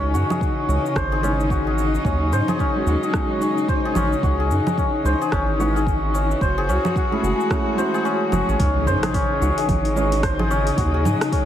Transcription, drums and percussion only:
0.15 cabasa
0.30 low conga, cabasa
0.41 kick, cabasa
0.70 cabasa
0.86 cabasa
0.96 kick, cross-stick, cabasa
1.24 cabasa
1.40 cabasa
1.50 kick, cabasa
1.78 cabasa
1.95 cabasa
2.05 kick, cabasa
2.33 cabasa
2.48 low conga, cabasa
2.59 kick, cabasa
2.87 cabasa
3.03 cabasa
3.14 kick, cross-stick, cabasa
3.42 cabasa
3.58 cabasa
3.69 kick, cabasa
3.95 low conga, cabasa
4.13 cabasa
4.23 kick, cabasa
4.51 cabasa
4.67 low conga, cabasa
4.78 kick, cabasa
5.06 cabasa
5.22 cabasa
5.32 kick, cross-stick, cabasa
5.60 cabasa
5.77 cabasa
5.87 kick, cabasa
6.15 cabasa
6.31 cabasa
6.41 kick, cabasa
6.70 cabasa
6.85 low conga, cabasa
6.96 kick, cabasa
7.24 cabasa
7.40 cabasa
7.50 kick, cross-stick, cabasa
7.79 cabasa
7.95 cabasa
8.06 cabasa
8.32 low conga, cabasa
8.49 cabasa
8.59 kick, open hi-hat, cabasa
8.87 cabasa
9.03 cross-stick, open hi-hat, low conga, cabasa
9.14 kick, open hi-hat, cabasa
9.42 cabasa
9.58 open hi-hat, cabasa
9.69 kick, open hi-hat, low conga, cabasa
9.85 open hi-hat
9.97 cabasa
10.12 open hi-hat, cabasa
10.23 kick, cross-stick, open hi-hat, cabasa
10.39 low conga
10.51 cabasa
10.67 open hi-hat, cabasa
10.78 kick, open hi-hat, cabasa
11.05 low conga, cabasa
11.21 cross-stick, open hi-hat, cabasa
11.32 kick, open hi-hat, cabasa

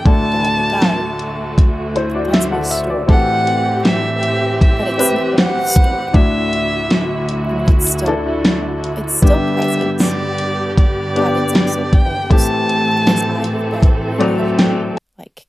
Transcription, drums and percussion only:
0.06 kick, closed hi-hat
0.45 closed hi-hat
0.82 snare, closed hi-hat
1.19 closed hi-hat
1.58 kick, closed hi-hat
1.96 closed hi-hat
2.34 snare, closed hi-hat
2.71 closed hi-hat
3.09 kick, closed hi-hat
3.47 closed hi-hat
3.85 snare, closed hi-hat
4.23 closed hi-hat
4.61 kick, closed hi-hat
4.99 closed hi-hat
5.38 snare, closed hi-hat
5.76 kick, closed hi-hat
6.14 kick, closed hi-hat
6.53 closed hi-hat
6.90 snare, closed hi-hat
7.29 closed hi-hat
7.68 kick, closed hi-hat
7.87 closed hi-hat
8.06 closed hi-hat
8.45 snare, closed hi-hat
8.84 closed hi-hat
9.23 kick, closed hi-hat
9.62 closed hi-hat
10.00 snare, closed hi-hat
10.38 closed hi-hat
10.77 kick, closed hi-hat
11.16 closed hi-hat
11.55 snare, closed hi-hat
11.93 kick, closed hi-hat
12.31 kick, closed hi-hat
12.69 closed hi-hat
13.07 snare, closed hi-hat
13.44 closed hi-hat
13.82 kick, closed hi-hat
14.21 closed hi-hat
14.59 snare, closed hi-hat

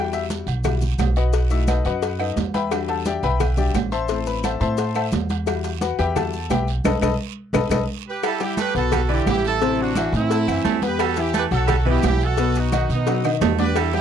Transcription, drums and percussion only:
0.13 cowbell, high conga, low agogo, maracas
0.30 cowbell, high conga, low timbale, short guiro, maracas
0.47 high conga, low agogo, short guiro, maracas
0.64 cowbell, high conga, low conga, low agogo, long guiro, claves, maracas
0.81 high conga, low conga, maracas
0.99 cowbell, high conga, low timbale, low agogo, short guiro, claves, maracas
1.16 short guiro, maracas
1.33 cowbell, high conga, low agogo, long guiro, maracas
1.50 high conga, maracas
1.67 cowbell, high conga, low timbale, low agogo, short guiro, claves, maracas
1.85 high conga, short guiro, maracas
2.02 cowbell, high conga, low agogo, long guiro, maracas
2.19 high conga, low agogo, claves
2.37 cowbell, high conga, low timbale, short guiro, maracas
2.54 cowbell, high conga, low agogo, short guiro, maracas
2.71 cowbell, high conga, low agogo, long guiro, claves, maracas
2.88 cowbell, high conga, low agogo
3.05 cowbell, high conga, low timbale, short guiro, maracas
3.23 high conga, low agogo, short guiro, maracas
3.40 cowbell, high conga, low conga, low agogo, long guiro, claves, maracas
3.57 high conga, low conga, maracas
3.74 cowbell, high conga, low timbale, low agogo, short guiro, claves, maracas
3.92 high conga, short guiro, maracas
4.08 cowbell, high conga, low agogo, long guiro, maracas
4.26 high conga, maracas
4.44 cowbell, high conga, low timbale, low agogo, short guiro, claves, maracas
4.61 high conga, short guiro, maracas
4.78 cowbell, high conga, low agogo, long guiro, maracas
4.95 high conga, low agogo, claves, maracas
5.12 cowbell, high conga, low timbale, short guiro, maracas
5.29 cowbell, high conga, low agogo, short guiro, maracas
5.47 cowbell, high conga, low agogo, long guiro, claves, maracas
5.64 cowbell, high conga, low agogo, maracas
5.81 cowbell, high conga, low timbale, short guiro, maracas
5.98 high conga, low agogo, short guiro, maracas
6.16 cowbell, high conga, low conga, low agogo, long guiro, claves, maracas
6.33 high conga, maracas
6.50 cowbell, high conga, low timbale, low agogo, short guiro, claves, maracas
6.68 high conga, short guiro, maracas
6.85 cowbell, high conga, high timbale, long guiro, claves, maracas
7.02 cowbell, high conga, high timbale, long guiro, claves, maracas
7.54 cowbell, high conga, high timbale, long guiro, claves, maracas
7.71 cowbell, high conga, high timbale, long guiro, claves, maracas
8.23 cowbell, high conga, low agogo, long guiro, claves, maracas
8.40 cowbell, high conga, low agogo, maracas
8.57 cowbell, high conga, low timbale, short guiro, maracas
8.75 high conga, low agogo, short guiro, maracas
8.92 cowbell, high conga, low conga, low agogo, long guiro, claves, maracas
9.09 high conga
9.27 cowbell, high conga, low timbale, low agogo, short guiro, claves, maracas
9.44 short guiro, maracas
9.61 cowbell, high conga, low agogo, long guiro, maracas
9.79 high conga
9.95 cowbell, high conga, low timbale, low agogo, short guiro, claves, maracas
10.13 high conga, short guiro, maracas
10.31 cowbell, high conga, low agogo, long guiro, maracas
10.48 high conga, low agogo, claves, maracas
10.65 cowbell, high conga, low timbale, short guiro, maracas
10.82 cowbell, high conga, low agogo, short guiro, maracas
10.99 cowbell, high conga, low agogo, long guiro, claves, maracas
11.16 cowbell, high conga, low agogo, maracas
11.34 cowbell, high conga, low timbale, short guiro, maracas
11.51 high conga, low agogo, short guiro, maracas
11.68 cowbell, high conga, low conga, low agogo, long guiro, claves, maracas
11.86 high conga, low conga
12.03 cowbell, high conga, low timbale, low agogo, short guiro, claves, maracas
12.20 high conga, short guiro, maracas
12.38 cowbell, high conga, low agogo, long guiro, maracas
12.55 high conga, maracas
12.72 cowbell, high conga, low timbale, low agogo, short guiro, claves, maracas
12.90 high conga, short guiro, maracas
13.07 cowbell, high conga, high timbale, low agogo, long guiro, maracas
13.24 high conga, high timbale, low agogo, claves, maracas
13.41 cowbell, high conga, low timbale, short guiro, maracas
13.59 cowbell, high conga, low timbale, low agogo, short guiro, maracas
13.76 cowbell, high conga, low agogo, long guiro, claves, maracas
13.93 cowbell, high conga, low agogo

